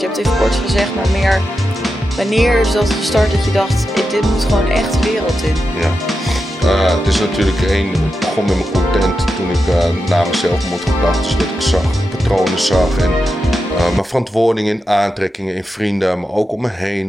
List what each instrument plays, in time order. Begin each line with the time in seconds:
Already playing: string section D#3 G3 A3 F4 D5, tine electric piano G3 A3 D4 D#4 G4 A4
0.00 analog polysynth D#4 G4 A4 D5
0.25 analog synth bass G1, string section C3 G3 A#3 F4 A4, tine electric piano A#3 C4 F4 A4, analog polysynth F4 A4 A#4 C5, kick, closed hi-hat, crash, tambourine
0.51 tine electric piano A#3 C4 F4 G4, closed hi-hat, tambourine
0.69 analog synth bass F1, kick, closed hi-hat
0.78 snare, clap, closed hi-hat, tambourine
0.96 analog synth bass D2, analog polysynth F4 A4 A#4 C5
1.05 analog synth bass D2, kick, open hi-hat, tambourine
1.22 kick, closed hi-hat
1.31 analog synth bass F2, closed hi-hat, tambourine
1.58 analog synth bass G2, closed hi-hat
1.75 analog polysynth F4 A4 A#4 C5, closed hi-hat
1.85 snare, clap, closed hi-hat, tambourine
2.02 kick
2.11 open hi-hat, tambourine
2.29 closed hi-hat
2.37 analog synth bass A1, string section D#3 G3 C4 G4, tine electric piano A3 C4 D#4 G4, analog polysynth G4 A4 C5, kick, closed hi-hat, tambourine
2.64 tine electric piano A3 C4 D#4 G4, closed hi-hat, tambourine
2.81 analog synth bass G1, kick, closed hi-hat
2.91 snare, clap, closed hi-hat, tambourine
3.08 analog synth bass D#2, analog polysynth G4 A4 C5
3.17 analog synth bass D#2, kick, open hi-hat, tambourine
3.35 kick, closed hi-hat
3.43 analog synth bass G2, closed hi-hat, tambourine
3.70 analog synth bass A2, kick, closed hi-hat
3.87 analog polysynth G4 A4 C5, tine electric piano A4 D#5, closed hi-hat
3.97 tine electric piano G4 C5, snare, clap, closed hi-hat, tambourine
4.14 tine electric piano D#4 A4
4.23 analog synth bass F1, string section D#3 F3 A#3 F4, tine electric piano A#3 C4 D#4 G4, kick, open hi-hat, tambourine
4.41 closed hi-hat
4.50 analog polysynth F4 A#4 D#5, kick, closed hi-hat, tambourine
4.76 tine electric piano A#3 C4 D#4 G4, closed hi-hat, tambourine
4.94 analog synth bass A#1, kick, closed hi-hat
5.03 snare, clap, closed hi-hat, tambourine
5.20 analog synth bass C2, analog polysynth F4 A#4 D#5
5.29 analog synth bass C2, kick, open hi-hat, tambourine
5.47 kick, closed hi-hat
5.55 analog synth bass F1, closed hi-hat, tambourine
5.83 analog synth bass F2, closed hi-hat
5.99 analog polysynth F4 A#4 D#5, closed hi-hat
6.09 snare, clap, closed hi-hat, tambourine
6.26 kick
6.35 open hi-hat, tambourine
6.53 closed hi-hat
6.62 analog synth bass D#2, string section G3 D4, tine electric piano A#3 D4 F4 G4, analog polysynth F4 G4 D5, kick, closed hi-hat, tambourine
6.89 tine electric piano A#3 D4 F4 G4, closed hi-hat, tambourine
7.06 analog synth bass D2, kick, closed hi-hat
7.15 snare, clap, closed hi-hat, tambourine
7.32 analog synth bass A#1, analog polysynth F4 G4 D5, snare
7.42 analog synth bass A#1, kick, open hi-hat, tambourine
7.59 kick, snare, closed hi-hat
7.68 analog synth bass D#2, closed hi-hat, tambourine
7.95 analog synth bass D#3, kick, closed hi-hat
8.12 analog polysynth F4 G4 D5, closed hi-hat
8.22 tine electric piano G4 C5, snare, clap, closed hi-hat, tambourine
8.39 tine electric piano F4 A#4
8.48 tine electric piano D4 G4, kick, open hi-hat, tambourine
8.66 tine electric piano C4 F4, closed hi-hat
8.74 analog synth bass G1, string section F3 C4 G4 A4, tine electric piano A#3 C4 F4 A4, analog polysynth F4 A4 A#4 C5, kick, closed hi-hat, tambourine
9.01 tine electric piano A#3 C4 F4 A4, closed hi-hat, tambourine
9.19 analog synth bass F1, kick, closed hi-hat
9.28 snare, clap, closed hi-hat, tambourine
9.45 analog synth bass D2, analog polysynth F4 A4 A#4 C5
9.54 analog synth bass D2, kick, open hi-hat, tambourine
9.72 kick, closed hi-hat
9.81 analog synth bass F2, closed hi-hat, tambourine
10.07 analog synth bass G2, closed hi-hat
10.24 analog polysynth F4 A4 A#4 C5, closed hi-hat
10.34 snare, clap, closed hi-hat, tambourine
10.51 kick
10.60 open hi-hat, tambourine
10.78 closed hi-hat
10.87 analog synth bass A1, string section D#3 G3, tine electric piano A3 C4 D#4 G4, analog polysynth G4 A4 C5, kick, closed hi-hat, tambourine
11.13 tine electric piano A3 C4 D#4 G4, closed hi-hat, tambourine
11.31 analog synth bass G1, kick, closed hi-hat
11.40 snare, clap, closed hi-hat, tambourine
11.57 analog synth bass D#2, analog polysynth G4 A4 C5
11.67 analog synth bass D#2, kick, open hi-hat, tambourine
11.84 kick, closed hi-hat
11.93 analog synth bass G2, closed hi-hat, tambourine
12.20 analog synth bass A2, kick, closed hi-hat
12.37 analog polysynth G4 A4 C5, tine electric piano G4 C5, closed hi-hat
12.47 tine electric piano D#4 A4, snare, clap, closed hi-hat, tambourine
12.64 tine electric piano D4 G4
12.72 analog synth bass F1, string section F3 A#3 F4, tine electric piano A#3 C4 D#4 G4, kick, open hi-hat, tambourine
12.91 closed hi-hat
12.99 analog polysynth F4 A#4 D#5, kick, closed hi-hat, tambourine
13.26 tine electric piano A#3 C4 D#4 F4, closed hi-hat, tambourine
13.44 analog synth bass A#1, kick, closed hi-hat
13.53 snare, clap, closed hi-hat, tambourine
13.70 analog synth bass C2, analog polysynth F4 A#4 D#5
13.79 analog synth bass C2, kick, open hi-hat, tambourine